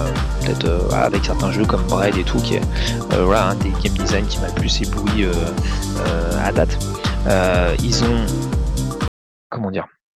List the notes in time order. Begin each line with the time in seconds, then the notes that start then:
Already playing: C3
0.05 G3 C4 D4 E4 A#4, closed hi-hat, cabasa
0.16 C2, kick, clap, closed hi-hat, ride, cabasa
0.31 closed hi-hat, cabasa
0.41 C3, open hi-hat, cabasa
0.55 closed hi-hat, cabasa
0.66 C2, kick, closed hi-hat, ride, cabasa
0.80 closed hi-hat, cabasa
0.90 C3, open hi-hat, cabasa
1.04 closed hi-hat, cabasa, high woodblock
1.14 C2 G3 C4 D4 E4 A#4, kick, clap, closed hi-hat, ride, cabasa
1.29 closed hi-hat, cabasa
1.39 C3, open hi-hat, cabasa
1.53 closed hi-hat, cabasa
1.64 A#1 G3 C4 D4 F4 A#4, kick, closed hi-hat, ride, cabasa
1.78 clap, closed hi-hat, cabasa, high woodblock
1.89 A#2, open hi-hat, cabasa
2.02 G3 C4 D4 F4 A#4, closed hi-hat, cabasa
2.13 A#1, kick, clap, closed hi-hat, ride, cabasa
2.27 closed hi-hat, cabasa
2.38 A#2, open hi-hat, cabasa
2.52 closed hi-hat, cabasa
2.62 A#1, kick, closed hi-hat, ride, cabasa
2.76 closed hi-hat, cabasa
2.87 A#2, open hi-hat, cabasa
3.01 muted fingered electric bass stroke, closed hi-hat, cabasa, high woodblock
3.12 A#1, kick, clap, closed hi-hat, ride, cabasa
3.26 cabasa
3.36 A#2, open hi-hat, cabasa
3.50 closed hi-hat, cabasa
3.60 F2 G3 C4 E4 F4 A4, kick, closed hi-hat, ride, cabasa
3.75 clap, closed hi-hat, cabasa, high woodblock
3.85 F1, kick, open hi-hat, cabasa
3.98 G3 C4 E4 F4 A4, closed hi-hat, cabasa
4.10 F2, kick, clap, closed hi-hat, ride, cabasa
4.24 closed hi-hat, cabasa
4.34 F1, open hi-hat, cabasa
4.48 closed hi-hat, cabasa
4.59 F2, kick, closed hi-hat, ride, cabasa
4.73 muted fingered electric bass stroke, closed hi-hat, cabasa
4.84 F1, open hi-hat, cabasa
4.98 closed hi-hat, cabasa, high woodblock
5.08 F2 G3 C4 E4 F4 A4, kick, clap, closed hi-hat, ride, cabasa
5.22 closed hi-hat, cabasa
5.33 F1, open hi-hat, cabasa
5.47 closed hi-hat, cabasa
5.57 G2 G3 A#3 D4 F4 A4, kick, closed hi-hat, crash, ride, cabasa, shaker
5.71 clap, closed hi-hat, cabasa, high woodblock
5.82 G1, open hi-hat, cabasa, shaker
5.95 G3 A#3 D4 F4 A4, closed hi-hat, cabasa, shaker
6.07 G2, kick, clap, closed hi-hat, ride, cabasa, shaker
6.21 closed hi-hat, cabasa
6.31 G1, open hi-hat, cabasa, shaker
6.45 closed hi-hat, cabasa, shaker
6.55 G2, kick, closed hi-hat, ride, cabasa, shaker
6.70 closed hi-hat, cabasa
6.80 G1, open hi-hat, cabasa, shaker
6.94 closed hi-hat, cabasa, high woodblock, shaker
7.05 G2, kick, clap, closed hi-hat, ride, cabasa, shaker
7.20 cabasa
7.30 G1, open hi-hat, cabasa, shaker
7.44 closed hi-hat, cabasa, shaker
7.54 C2 G3 C4 D4 E4 A#4, kick, closed hi-hat, ride, cabasa, shaker
7.68 clap, closed hi-hat, cabasa, high woodblock
7.79 C3, kick, open hi-hat, cabasa, shaker
7.92 G3 C4 D4 E4 A#4, closed hi-hat, cabasa, shaker
8.03 C2, kick, clap, closed hi-hat, ride, cabasa, shaker
8.17 closed hi-hat, cabasa
8.27 C3, open hi-hat, cabasa, shaker
8.42 closed hi-hat, cabasa, shaker
8.52 C2, kick, closed hi-hat, ride, cabasa, shaker
8.67 closed hi-hat, cabasa
8.77 C3, open hi-hat, cabasa, shaker
8.91 muted fingered electric bass stroke, closed hi-hat, cabasa, high woodblock, shaker
9.01 C2 G3 C4 D4 E4 A#4, kick, clap, closed hi-hat, ride, cabasa, shaker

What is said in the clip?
peut-être euh, avec certains jeux comme Braid et tout, qui est voilà un des game design qui m'a le plus ébloui à date. Ils ont comment dire,